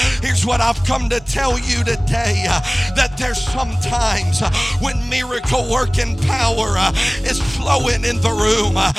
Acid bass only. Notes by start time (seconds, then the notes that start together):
0.03 F#2
0.17 E2
0.28 F#2
0.42 F#1
0.52 F#2
0.66 C#3
0.77 F#2
0.91 F#3
1.02 C#3
1.16 C#3
1.65 E3
1.75 F#2
1.89 C#3
2.00 F#2
2.14 E2
2.25 F#2
2.38 F#1
2.49 F#2
2.63 C#3
2.74 F#2
2.88 F#3
2.98 C#3
3.12 C#3
3.61 E3
3.72 F#2
3.86 C#3
3.97 F#2
4.11 E2
4.21 F#2
4.35 F#1
4.46 F#2
4.60 C#3
4.70 F#2
4.84 F#3
4.95 C#3
5.09 C#3
5.58 A2
5.69 B2
5.83 F#2
5.93 F#2
6.07 E2
6.18 F#2
6.32 F#1
6.43 F#2
6.56 C#3
6.67 F#2
6.81 F#3
6.92 C#3
7.06 C#3
7.55 E3
7.66 F#2
7.79 C#3
7.90 F#2
8.04 E2
8.15 F#2
8.29 F#1
8.39 F#2
8.53 C#3
8.64 F#2
8.78 F#3
8.89 C#3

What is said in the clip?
Here's what I've come to tell you today uh, that there's sometimes uh, when miracle working power uh, is flowing in the room